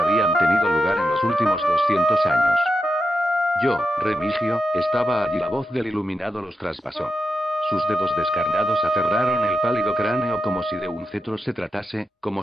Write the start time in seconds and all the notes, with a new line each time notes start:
0.04 D#5
0.34 F5
0.64 A#4
0.98 C5
1.29 D5
1.45 D#5
1.62 D5
1.96 D#5
2.30 F5
2.65 F#5
2.83 D#5
3.01 F5
3.78 D5
4.20 D#5
6.96 D#5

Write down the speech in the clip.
habían tenido lugar en los últimos 200 años. Yo, Remigio, estaba allí. La voz del iluminado los traspasó. Sus dedos descarnados aferraron el pálido cráneo como si de un cetro se tratase, como